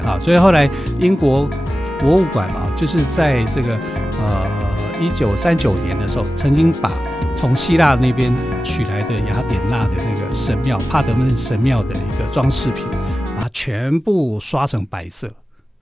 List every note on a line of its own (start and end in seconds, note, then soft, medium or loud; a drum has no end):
0.00 1.65 A#2 medium
0.00 0.49 C#3 medium
0.00 6.85 G#3 medium
0.00 3.92 A#3 medium
0.00 1.65 F4 medium
0.00 low woodblock medium
0.04 0.50 A#3 medium
0.04 0.50 C4 medium
0.04 0.51 G#4 medium
0.04 kick loud
0.20 closed hi-hat medium
0.20 shaker medium
0.36 0.81 F1 medium
0.36 snare medium
0.36 closed hi-hat soft
0.36 shaker medium
0.52 0.76 C#3 medium
0.52 0.76 A#3 medium
0.52 0.77 C4 medium
0.52 0.78 G#4 loud
0.52 low woodblock medium
0.52 shaker soft
0.86 0.99 A#1 medium
0.86 closed hi-hat medium
0.86 shaker medium
1.01 closed hi-hat medium
1.01 low woodblock medium
1.01 shaker medium
1.17 1.63 C#3 medium
1.17 1.63 A#3 medium
1.17 1.64 C4 medium
1.17 1.64 G#4 medium
1.17 kick medium
1.17 shaker medium
1.35 1.79 F#1 medium
1.51 closed hi-hat medium
1.51 low woodblock medium
1.51 shaker medium
1.66 6.85 D#3 medium
1.66 2.12 F#3 medium
1.66 2.12 A#3 medium
1.66 3.94 C#4 medium
1.66 2.13 D#4 medium
1.66 3.93 F#4 medium
1.66 2.14 G#4 medium
1.66 2.34 A#4 loud
1.66 kick loud
1.66 closed hi-hat medium
1.66 shaker medium
1.84 shaker soft
1.99 2.13 F#1 medium
1.99 kick medium
1.99 low woodblock medium
2.15 2.60 F#3 medium
2.15 2.61 A#3 medium
2.15 2.62 D#4 medium
2.15 2.62 G#4 loud
2.15 closed hi-hat medium
2.15 shaker medium
2.32 3.00 G#4 medium
2.32 closed hi-hat medium
2.32 shaker medium
2.48 2.62 F#1 medium
2.48 low woodblock medium
2.48 shaker medium
2.64 3.10 F#3 medium
2.64 3.10 A#3 medium
2.64 3.11 D#4 medium
2.64 3.12 G#4 medium
2.64 kick loud
2.81 closed hi-hat medium
2.81 shaker medium
2.97 3.42 C#2 medium
2.97 3.49 F#4 loud
2.97 snare medium
2.97 closed hi-hat medium
2.97 low woodblock medium
2.97 shaker medium
3.13 3.36 F#3 medium
3.13 3.37 A#3 medium
3.13 3.38 D#4 medium
3.13 3.38 G#4 loud
3.13 shaker soft
3.46 3.60 F#1 medium
3.46 3.65 G#4 medium
3.46 closed hi-hat medium
3.46 low woodblock medium
3.46 shaker medium
3.62 4.12 C5 loud
3.62 closed hi-hat medium
3.62 shaker medium
3.78 4.24 F3 medium
3.78 4.24 C4 medium
3.78 4.25 D#4 medium
3.78 4.25 G#4 medium
3.78 shaker medium
3.95 4.40 F1 medium
3.95 6.86 F3 medium
3.95 6.86 C4 medium
3.95 6.86 F4 medium
3.95 low woodblock medium
4.12 4.30 A#4 loud
4.12 closed hi-hat medium
4.12 shaker medium
4.27 4.73 F3 medium
4.27 4.73 C4 medium
4.27 4.74 D#4 medium
4.27 4.74 G#4 medium
4.27 6.24 C5 loud
4.27 kick loud
4.27 closed hi-hat medium
4.27 shaker medium
4.45 low woodblock medium
4.45 shaker soft
4.61 4.74 F1 medium
4.61 kick medium
4.75 5.21 F3 medium
4.75 5.22 C4 medium
4.75 5.22 D#4 medium
4.75 5.23 G#4 medium
4.75 closed hi-hat medium
4.75 shaker medium
4.93 closed hi-hat medium
4.93 low woodblock medium
4.93 shaker medium
5.10 5.23 F1 medium
5.10 shaker soft
5.24 5.70 F3 medium
5.24 5.71 C4 medium
5.24 5.71 D#4 medium
5.24 5.72 G#4 medium
5.24 kick loud
5.41 closed hi-hat medium
5.41 low woodblock medium
5.41 shaker medium
5.58 6.03 C2 medium
5.58 snare medium
5.58 closed hi-hat medium
5.58 shaker medium
5.73 5.97 F3 medium
5.73 5.98 C4 medium
5.73 5.98 D#4 medium
5.73 5.99 G#4 medium
5.73 shaker soft
5.91 low woodblock medium
6.06 6.58 F1 medium
6.06 6.52 F3 medium
6.06 6.52 C4 medium
6.06 6.53 D#4 medium
6.06 6.54 A#4 medium
6.06 closed hi-hat medium
6.06 shaker medium
6.23 closed hi-hat medium
6.23 shaker medium
6.40 kick medium
6.40 low woodblock medium
6.40 shaker soft
6.54 6.70 F2 medium
6.54 6.68 F3 medium
6.54 6.69 C4 medium
6.54 6.69 D#4 medium
6.54 6.70 G#4 medium
6.71 6.84 F3 medium
6.71 6.85 C4 medium
6.71 6.85 D#4 medium
6.71 6.86 A#4 medium
6.71 closed hi-hat medium
6.71 shaker medium
6.87 7.33 D#3 medium
6.87 9.48 D#3 medium
6.87 9.48 F#3 medium
6.87 7.34 A#3 medium
6.87 13.43 A#3 medium
6.87 7.34 C#4 medium
6.87 9.48 C#4 medium
6.87 9.48 F#4 medium
6.87 7.35 F#4 medium
6.87 7.51 A#4 loud
6.87 kick loud
6.87 closed hi-hat medium
6.87 shaker medium
7.06 low woodblock medium
7.06 shaker soft
7.21 7.35 D#2 medium
7.21 kick loud
7.21 high conga medium
7.36 7.82 D#3 medium
7.36 7.83 A#3 medium
7.36 7.83 C#4 medium
7.36 7.84 F#4 medium
7.36 closed hi-hat medium
7.36 shaker medium
7.54 7.89 G#4 loud
7.54 closed hi-hat medium
7.54 low woodblock medium
7.54 shaker medium
7.71 7.84 D#2 medium
7.71 shaker soft
7.85 8.31 D#3 medium
7.85 8.32 A#3 medium
7.85 8.32 C#4 medium
7.85 9.18 F#4 medium
7.85 8.33 F#4 medium
7.85 kick medium
7.85 high conga medium
8.03 closed hi-hat medium
8.03 low woodblock medium
8.03 shaker medium
8.20 8.64 A#1 medium
8.20 snare medium
8.20 closed hi-hat soft
8.20 shaker medium
8.34 8.58 D#3 medium
8.34 8.59 A#3 medium
8.34 8.59 C#4 medium
8.34 8.60 F#4 loud
8.34 shaker medium
8.52 low conga medium
8.52 low woodblock medium
8.68 8.82 D#2 medium
8.68 closed hi-hat medium
8.68 shaker medium
8.84 closed hi-hat medium
8.84 shaker medium
8.99 9.45 D#3 medium
8.99 9.46 A#3 medium
8.99 9.46 C#4 medium
8.99 9.47 F#4 medium
8.99 low woodblock medium
8.99 shaker soft
9.17 9.62 A#1 medium
9.17 10.44 A#4 loud
9.33 closed hi-hat medium
9.33 high conga medium
9.33 low conga medium
9.33 shaker medium
9.48 9.94 C#3 medium
9.48 13.43 C#3 medium
9.48 12.08 G#3 medium
9.48 9.95 A#3 medium
9.48 12.08 C4 medium
9.48 9.95 C4 medium
9.48 12.08 F4 medium
9.48 9.96 G#4 medium
9.48 kick loud
9.48 closed hi-hat medium
9.48 low woodblock medium
9.48 shaker medium
9.68 shaker soft
9.81 9.96 A#1 medium
9.81 kick medium
9.81 high conga medium
9.97 10.43 C#3 medium
9.97 10.44 A#3 medium
9.97 10.44 C4 medium
9.97 10.45 G#4 loud
9.97 closed hi-hat medium
9.97 low woodblock medium
9.97 shaker medium
10.15 closed hi-hat medium
10.15 shaker medium
10.31 10.45 A#1 medium
10.31 shaker soft
10.46 10.92 C#3 medium
10.46 10.93 A#3 medium
10.46 10.93 C4 medium
10.46 10.94 G#4 medium
10.46 kick loud
10.46 high conga medium
10.46 low woodblock medium
10.63 closed hi-hat medium
10.63 shaker medium
10.79 11.25 F1 medium
10.79 snare medium
10.79 closed hi-hat soft
10.79 shaker medium
10.95 11.19 C#3 loud
10.95 11.20 A#3 medium
10.95 11.20 C4 medium
10.95 11.21 G#4 loud
10.95 low woodblock medium
10.95 shaker soft
11.13 low conga medium
11.28 11.43 A#1 medium
11.28 closed hi-hat medium
11.28 shaker medium
11.45 closed hi-hat medium
11.45 low woodblock medium
11.45 shaker medium
11.60 12.06 C#3 medium
11.60 12.07 A#3 medium
11.60 12.07 C4 medium
11.60 12.08 G#4 medium
11.60 kick medium
11.60 shaker soft
11.78 12.22 F#1 medium
11.94 closed hi-hat medium
11.94 high conga medium
11.94 low conga medium
11.94 low woodblock medium
11.94 shaker medium
12.09 12.55 F#3 medium
12.09 13.43 F#3 medium
12.09 13.43 G#3 medium
12.09 12.55 A#3 medium
12.09 13.43 D#4 medium
12.09 12.56 D#4 medium
12.09 12.57 G#4 medium
12.09 kick loud
12.09 closed hi-hat medium
12.09 shaker medium
12.28 shaker soft
12.43 12.57 F#1 medium
12.43 13.27 G#4 medium
12.43 kick loud
12.43 high conga medium
12.43 low woodblock medium
12.57 13.03 F#3 medium
12.57 13.04 A#3 medium
12.57 13.05 D#4 medium
12.57 13.05 G#4 loud
12.57 closed hi-hat medium
12.57 shaker medium
12.76 closed hi-hat medium
12.76 shaker medium
12.92 13.06 F#1 medium
12.92 low woodblock medium
12.92 shaker soft
13.07 13.43 F#3 medium
13.07 13.43 A#3 medium
13.07 13.43 D#4 medium
13.07 13.43 G#4 medium
13.07 kick loud
13.07 high conga medium
13.25 13.43 F#4 medium
13.25 closed hi-hat medium
13.25 shaker medium
13.40 closed hi-hat soft